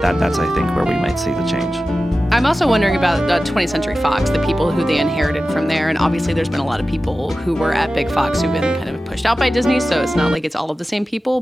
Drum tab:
HH |xxxxxxxx|xxxxxxxx|xxxxxxxx|xxxxxxxx|
SD |r---r-r-|-r--r---|r---r-r-|-r--r---|
BD |o---o--o|o--oo--o|o---o--o|o--oo--o|

HH |xxxxxxxx|
SD |r---r-r-|
BD |o---o--o|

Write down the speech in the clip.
That that's I think where we might see the change. I'm also wondering about uh, 20th Century Fox, the people who they inherited from there. And obviously, there's been a lot of people who were at Big Fox who've been kind of pushed out by Disney. So it's not like it's all of the same people.